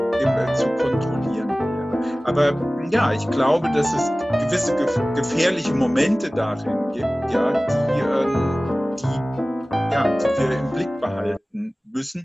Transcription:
Already playing: G3 A#3 F4 A#4
0.13 D5
0.24 C2 E5
0.47 D5
0.58 A#3 C4 E4 C5
0.80 B4
0.93 C2 E3 A4
1.14 C4
1.25 B3 C4 E4
1.49 G4
1.59 G1 A4
1.93 B3 C4 E4
2.27 C#2 F3
2.60 B3 C#4 D#4 F4
2.94 G#1 G#2
3.27 B3 C#4 D#4 F4
3.62 D#2 G5
3.85 A5
3.95 G3 D4 D#4 F4 F5
4.21 D5
4.29 A#1 D#5
4.54 D5
4.62 G3 D4 D#4 F4
4.68 C5
4.87 B4
4.96 B1 A4
5.31 A3 B3 D4
5.65 E2 G#3
5.99 G#3 D4 E4
6.32 A1
6.66 G3 A3 B3 C4 D4
6.99 E1 E5
7.22 G4
7.33 G3 A3 B3 C4 D4 B4
7.55 E5
7.67 A#1 D3 D5
7.89 C5
8.00 G#3 A#3 C4 D4 A#4
8.24 G#4
8.34 F1 F2
8.69 G#3 A#3 C4 D4
9.04 C2
9.38 B3 C4 E4
9.71 A1 G5
9.92 F5
10.04 G3 A3 C#4 F4 D#5
10.20 C5
10.25 C#5
10.38 D2 C5
10.71 C4 D4 F4
11.06 G2

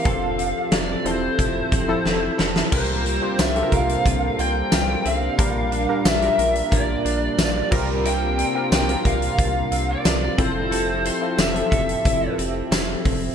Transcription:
Already playing: A#3 C4 E4 G4 F5
0.05 F1 F3 C4 F4 A4, kick, closed hi-hat
0.38 C4, closed hi-hat
0.72 F1 E4 D5, snare, closed hi-hat
1.05 E1 F3 C4 E4 A4 C5, closed hi-hat
1.39 F1 E4, kick, closed hi-hat
1.72 F1 C4, kick, closed hi-hat
1.88 F3 C4 E4 A4
2.05 F1 E4, snare
2.38 F1 A4, snare
2.56 snare
2.72 C2 C3 G3 A#3 C4 D4 F4 G4 A#4 C5, kick, crash
3.05 C4, closed hi-hat
3.22 C4 F4 G4 C5
3.39 C2 F4 E5, snare, closed hi-hat, tambourine
3.55 C4 F4 G4 A4, closed hi-hat
3.63 A#4
3.72 C2 A#4 F5, kick, closed hi-hat
3.89 closed hi-hat
4.05 C2 F4, kick, closed hi-hat
4.39 C2 C4 G5, closed hi-hat
4.72 C2 F4, snare, closed hi-hat, tambourine
5.05 C2 C4 F5, closed hi-hat
5.38 A#1 A#2 G3 A#3 D4 F4 G4 A#4, kick, closed hi-hat
5.72 D4, closed hi-hat
5.89 D4 F4 G4 A#4
6.05 A#1 F4 E5, snare, closed hi-hat, tambourine
6.22 D4 F4 G4 A#4, closed hi-hat
6.38 A#1 A#4, closed hi-hat
6.55 closed hi-hat
6.72 A#1 F4 D5, kick, closed hi-hat
7.05 A#1 D4, closed hi-hat
7.38 A#1 F4, snare, closed hi-hat, tambourine
7.71 C2 C3 G3 C4 F4 G4 A#4, kick, crash
8.05 G3 A#4 G5, closed hi-hat
8.38 C4, closed hi-hat
8.55 C4 F4 G4 A#4
8.72 C2 F4 G5, snare, closed hi-hat, tambourine
8.88 C4 F4 G4 A#4, closed hi-hat
9.05 C2 A#4 F5, kick, closed hi-hat
9.22 closed hi-hat
9.38 C2 F4, kick, closed hi-hat
9.72 C2 C4, closed hi-hat
9.91 D5
10.05 C2 F4, snare, closed hi-hat, tambourine
10.38 F1 F3 C4 E4 F4 G4 A4 C5 E5, kick, closed hi-hat
10.71 C4 A4, closed hi-hat
11.05 C4 C5, closed hi-hat
11.21 C4 E4 F4 A4
11.38 F1 E4 E5, snare, closed hi-hat, tambourine
11.54 F3 C4 E4 A4, closed hi-hat
11.71 F1 A4, kick, closed hi-hat
11.89 closed hi-hat
12.05 F1 E4, kick, closed hi-hat
12.38 F1 C4, closed hi-hat
12.71 F1 E4, snare, closed hi-hat, tambourine
13.05 F1 C4, kick, open hi-hat

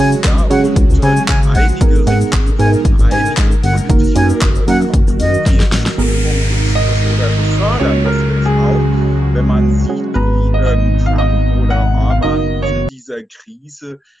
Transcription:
Already playing: C#3 F#3 G#3 C#4 F#4
0.00 C#3 G#4 C#5
0.12 shaker
0.24 C#2, kick, clap, closed hi-hat, shaker
0.38 shaker
0.50 C#3 C#4 F#4 G#4 C#5 F#5, open hi-hat, shaker
0.64 shaker
0.76 C#2, kick, closed hi-hat, shaker
0.90 C#2, shaker
1.02 C#3 G#5, open hi-hat, shaker
1.17 shaker
1.28 C#3 G#5, kick, clap, closed hi-hat, shaker
1.43 shaker
1.55 A1 F#5, open hi-hat, shaker
1.69 shaker
1.81 G#1 B2 B3 D#4 G#4 A#4, kick, closed hi-hat, shaker
1.95 shaker
2.07 G#2 B3 D#4 G#4 A#4 F#5, open hi-hat, shaker
2.21 shaker
2.33 G#1, kick, clap, closed hi-hat, shaker
2.47 shaker
2.59 G#2 B3 D#4 G#4 A#4 G#5, open hi-hat, shaker
2.73 shaker
2.85 G#1, kick, closed hi-hat, shaker
2.99 G#1, shaker
3.11 G#2 G#5, open hi-hat, shaker
3.25 shaker
3.37 G#2, kick, clap, closed hi-hat, shaker
3.51 shaker
3.63 G1 F#5, open hi-hat, shaker
3.77 shaker
3.89 F#1 D#3 F#3 A#3 D#4 F#4 A#4, kick, closed hi-hat, shaker
4.04 shaker
4.15 F#2 A#3 D#4 F#4 A#4 G#5, open hi-hat, shaker
4.29 shaker
4.42 F#1, kick, clap, closed hi-hat, shaker
4.55 shaker
4.68 F#2 A#3 D#4 F#4 A#4 F#5, open hi-hat, shaker
4.82 shaker
4.94 F#1, kick, closed hi-hat, shaker
5.07 F#1, shaker
5.20 F#2 D#5, open hi-hat, shaker
5.34 shaker
5.46 F#2, kick, snare, closed hi-hat, shaker
5.60 snare, shaker
5.72 A1, snare, open hi-hat, shaker
5.86 snare, shaker
5.98 G#1 B2 G#3 B3 D#4 G#4 A#4, downlifter
6.75 D#5
7.79 C#2 C#3 F#3 C#4 F#4 G#4 C#5
8.06 A#4
8.46 G#4
9.89 C#4 F#4 G#4
10.14 G#1 B2 B3 D#4 G#4 B4 A#5
10.54 D#5
10.66 D#5
11.06 F5
11.18 D#5
11.70 F#5
12.10 F5
12.22 F#1 D#3 F#3 D#4 F#4 A#4 D#5
12.62 C#5

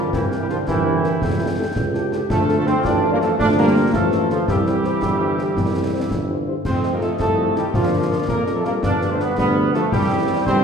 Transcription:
Already playing: D3 F3 A#4 D5
0.12 C2 C3 E3 E4 A#4 G5, concert bass drum, snare
0.31 E4 G4 A#4, snare
0.40 E3 G3 G4
0.49 D3 F3 E4 F4 G4 A#4, snare
0.67 G1 C3 E3 E4 A#4 G5, concert bass drum, snare
0.85 E4 G4 A#4
1.03 E4 G4 A#4, snare
1.22 C#2 A4 G5, concert bass drum, snare
1.39 E4 G4 A4
1.58 E4 G4 A4
1.76 C#2, concert bass drum, snare
1.93 E4 G4 A4, snare
2.12 E4 G4 A4, snare
2.30 D2 F3 A3 F4 A4 F5, concert bass drum, snare, crash
2.48 D4 F4 A4, snare
2.57 F3 A3 A4
2.66 A3 C4 D4 F4 A4 C5, snare
2.84 A1 A3 D4 F4 D5 F5, concert bass drum, snare
3.03 D4 F4 A4
3.12 G3 A#3 A#4
3.20 F3 A3 D4 F4 A4, snare
3.38 D2 A3 D4 F4 D5 F5, concert bass drum, snare
3.57 G3 A#3 D4 F4 A4 A#4
3.75 D4 F4 A4
3.94 A1 F3 A3 F4 A4 F5, concert bass drum, snare
4.11 D4 F4 A4, snare
4.29 D3 F3 D4 F4 A4, snare
4.48 C2 E3 G3 G4 E5, concert bass drum, snare
4.66 E4 G4 C5, snare
4.84 E4 G4 C5, snare
5.02 G1, concert bass drum, snare
5.20 E4 G4 C5
5.38 E4 G4 C5, snare
5.57 C2, concert bass drum, snare
5.74 E4 G4 C5
5.93 E4 G4 C5
6.11 G1, concert bass drum, snare
6.29 E4 G4 C5
6.46 E4 G4 C5
6.65 F2 A3 C4 A4 C5 D#5, concert bass drum, snare, crash
6.82 D#4 F4 A4, snare
6.92 G3 A#3 A#4
7.01 F3 A3 D#4 F4 A4, snare
7.19 C2 F3 A3 A4, concert bass drum, snare
7.37 D#4 F4 A4
7.55 D#3 G3 D#4 F4 G4 A4, snare
7.73 A#1 D3 F3 F4 A#4 D5, concert bass drum, snare
7.92 D4 F4 A#4
8.10 D4 F4 A#4
8.28 F2 F3 A#3 A#4, concert bass drum, snare
8.46 D4 F4 A#4, snare
8.55 F3 A3 A4
8.65 G3 A#3 D4 F4 A#4, snare
8.82 G1 B3 D4 B4 D5 F5, concert bass drum, snare
9.01 F4 G4 B4, snare
9.10 A3 C4 C5
9.19 G3 B3 F4 G4 B4, snare
9.37 D2 G3 B3 B4, concert bass drum, snare
9.56 F4 G4 B4
9.73 F3 A3 F4 G4 A4 B4, snare
9.91 C2 E3 G3 G4 C5 E5, concert bass drum, snare
10.11 E4 G4 C5
10.29 E4 G4 C5
10.46 G1 G3 C4 C5, concert bass drum, snare

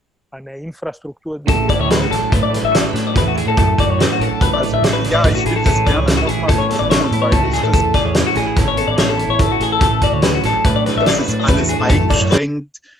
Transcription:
1.47 A1 A2 A4, kick, closed hi-hat
1.68 E4 D5, kick, closed hi-hat
1.79 D2 F#4 C#5
1.88 F#3 B4, snare, closed hi-hat
2.02 F#4
2.10 A1 D4 A4, snare, closed hi-hat
2.30 A2 A3 B4, kick, closed hi-hat
2.43 D5
2.50 A2, closed hi-hat
2.54 B4, snare
2.63 A1 E5
2.72 F#4, snare, closed hi-hat
2.76 D5
2.86 B4
2.94 A2 D4, snare, closed hi-hat
3.07 D5
3.14 E2 A2 B4, kick, snare, closed hi-hat
3.28 F#4
3.36 E4 G#4, closed hi-hat
3.46 A2 F#4 A4
3.57 F#2 A2 A4, kick, closed hi-hat
3.78 F#4 D5, kick, closed hi-hat
3.88 F#2 C#5
3.99 F#3 B4, snare, closed hi-hat
4.12 F#4
4.20 A1 D4 A4, closed hi-hat
4.41 A1 A3 B4, kick, closed hi-hat
4.53 D5
4.62 A2 B4, closed hi-hat
4.72 A1 E5
4.81 A1 F#4 D5, snare, closed hi-hat
4.93 B4
5.04 D4, snare, closed hi-hat
5.13 A1 D5
5.24 A2 B4, kick, closed hi-hat
5.35 F#4
5.45 A1 E4 G#4, closed hi-hat
5.56 F#4 A4
5.66 A1 A2 E3 C#4 E4 G#4 A4, kick, closed hi-hat
5.86 G#4 D5, kick, closed hi-hat
5.97 C#2 C#5
6.06 E3 B4, snare, closed hi-hat
6.17 F#4
6.27 A1 E4 G#4, closed hi-hat
6.48 A2 C#4 A4, kick, snare, closed hi-hat
6.58 C#5
6.70 E2 A4, snare, closed hi-hat
6.79 G#1 D5
6.90 A4 C#5, snare, closed hi-hat
7.00 A4
7.11 A2 E4, closed hi-hat
7.22 C#5
7.32 C#2 A2 A4, kick, closed hi-hat
7.44 F#4
7.53 G#4 A4, snare, closed hi-hat
7.63 A2 A4
7.72 E2 A2 A4, kick, closed hi-hat
7.94 G#4 D5, kick, snare, closed hi-hat
8.05 E2 C#5
8.14 E3 B4, snare, closed hi-hat
8.27 F#4
8.35 A1 C#4 G#4, snare, closed hi-hat
8.46 E4
8.56 G#1 C#4 A4, kick, snare, closed hi-hat
8.68 C#5
8.76 E2 A4, closed hi-hat
8.87 A1 D5
8.96 A1 A4 C#5, snare, closed hi-hat
9.09 A4
9.17 E4, closed hi-hat
9.28 A1 C#5
9.39 A2 A4, kick, closed hi-hat
9.52 F#4
9.60 A1 G#4 A4, closed hi-hat
9.72 A4
9.79 A1 A2 A4, kick, closed hi-hat
10.01 F#4 D5, kick, closed hi-hat
10.13 D2 C#5
10.22 F#3 B4, snare, closed hi-hat
10.34 F#4
10.43 A1 D4 A4, snare, closed hi-hat
10.64 A2 A3 B4, kick, closed hi-hat
10.76 D5
10.86 A2 B4, snare, closed hi-hat
10.96 A1 E5
11.06 F#4 D5, snare, closed hi-hat
11.19 B4
11.28 A2 D4, closed hi-hat
11.40 D5
11.48 E2 A2 B4, kick, closed hi-hat
11.59 F#4
11.69 F#4 G#4, closed hi-hat
11.80 A2 A4
11.89 F#2 A2 A4, kick, closed hi-hat
12.10 F#4 D5, kick, snare, closed hi-hat
12.20 F#2 C#5
12.31 F#3 B4, snare, closed hi-hat

